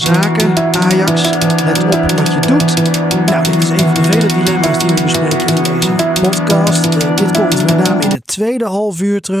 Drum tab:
HH |xxx-x-x-xxx-x-xx|xxx-x-x-xxx-x-xx|xxx-x-x-xxx-x-xx|xxx-x-x-xxx-x-xx|

HH |xxx-x-x-xxx-x-xx|xxx-x-x-xxx-x-xx|